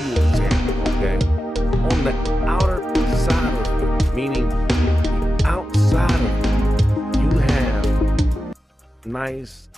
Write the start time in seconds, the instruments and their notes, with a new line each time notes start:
Already playing: analog synth pad A#3 D#4 G4
0.16 analog synth bass D#2, synth arpeggio sound A#4, closed hi-hat
0.33 analog synth bass D#1, synth arpeggio sound D#5, mid tom
0.51 analog synth bass D#1, synth arpeggio sound A#4, kick, snare, closed hi-hat
0.68 analog synth bass D#1, synth arpeggio sound G4
0.86 analog synth bass D#1, synth arpeggio sound D#4, snare, closed hi-hat
1.03 analog synth bass D#1, synth arpeggio sound G4
1.21 analog synth bass D#2, synth arpeggio sound A#4, kick, closed hi-hat
1.38 synth arpeggio sound D#5
1.56 analog synth bass D#1, synth arpeggio sound A#4, closed hi-hat
1.73 analog synth bass D#1, synth arpeggio sound G4, mid tom
1.90 analog synth bass D#1, synth arpeggio sound D#4, kick, snare, closed hi-hat
2.08 analog synth bass D#1, synth arpeggio sound G4
2.25 analog synth bass D#1, synth arpeggio sound A#4, closed hi-hat
2.43 analog synth bass D#1, synth arpeggio sound D#5
2.60 analog synth bass D#1, synth arpeggio sound A#4, kick, closed hi-hat
2.78 synth arpeggio sound G4
2.95 analog synth bass D#1, synth arpeggio sound D#4, snare, closed hi-hat
3.13 analog synth bass D#1, synth arpeggio sound G4, mid tom
3.30 analog synth bass D#1, synth arpeggio sound A#4, kick, snare, closed hi-hat
3.47 analog synth bass D#1, synth arpeggio sound D#5
3.65 analog synth bass D#1, synth arpeggio sound A#4, closed hi-hat
3.82 analog synth bass D#1, synth arpeggio sound G4
4.00 analog synth bass D#1, synth arpeggio sound D#4, kick, closed hi-hat
4.17 synth arpeggio sound G4
4.35 analog synth bass D#1, synth arpeggio sound A#4, closed hi-hat
4.52 analog synth bass D#1, synth arpeggio sound D#5
4.70 analog synth bass D#2, synth arpeggio sound A#4, kick, snare, closed hi-hat
4.87 analog synth bass D#2, synth arpeggio sound G4
5.04 analog synth bass D#1, synth arpeggio sound D#4, closed hi-hat
5.22 analog synth bass D#1, synth arpeggio sound G4
5.39 analog synth bass G#1, analog synth pad G#3 C4, synth arpeggio sound G#4, kick, closed hi-hat
5.57 synth arpeggio sound C5
5.74 analog synth bass G#2, synth arpeggio sound G#4, closed hi-hat
5.92 analog synth bass G#1, synth arpeggio sound D#4, mid tom
6.09 analog synth bass G#1, synth arpeggio sound C4, kick, snare, closed hi-hat
6.27 analog synth bass G#1, synth arpeggio sound D#4
6.44 analog synth bass G#1, synth arpeggio sound G#4, snare, closed hi-hat
6.62 analog synth bass G#1, synth arpeggio sound C5
6.79 analog synth bass G#2, synth arpeggio sound G#4, kick, closed hi-hat
6.96 synth arpeggio sound D#4
7.14 analog synth bass G#1, synth arpeggio sound C4, closed hi-hat
7.31 analog synth bass G#1, synth arpeggio sound D#4, mid tom
7.49 analog synth bass G#1, synth arpeggio sound G#4, kick, snare, closed hi-hat
7.66 analog synth bass G#1, synth arpeggio sound C5
7.84 analog synth bass G#1, synth arpeggio sound G#4, closed hi-hat
8.01 analog synth bass G#1, synth arpeggio sound D#4
8.18 analog synth bass A#1, analog synth pad F3 A#3 D4, synth arpeggio sound D4, kick, closed hi-hat
8.36 synth arpeggio sound F4